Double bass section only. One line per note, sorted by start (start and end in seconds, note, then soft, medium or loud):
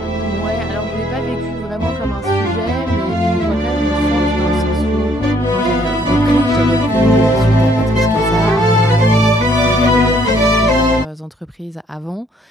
0.01 0.90 E1 soft
0.91 1.58 E1 soft
1.80 1.88 E2 medium
2.02 2.24 C2 medium
2.24 2.45 G2 medium
2.45 2.53 F2 medium
2.66 2.74 E2 medium
2.87 2.95 E2 medium
3.09 3.40 F2 medium
3.40 3.52 E2 medium
3.52 5.22 D2 medium
5.21 5.59 G#1 medium
5.63 6.00 G#1 medium
6.06 6.43 G#1 medium
6.48 6.85 G#1 medium
6.90 7.27 A1 medium
7.32 7.69 A1 medium
7.74 8.11 A1 medium
8.15 8.52 A1 medium
8.57 9.38 A1 medium
9.42 10.27 G#1 medium
10.27 11.06 A1 medium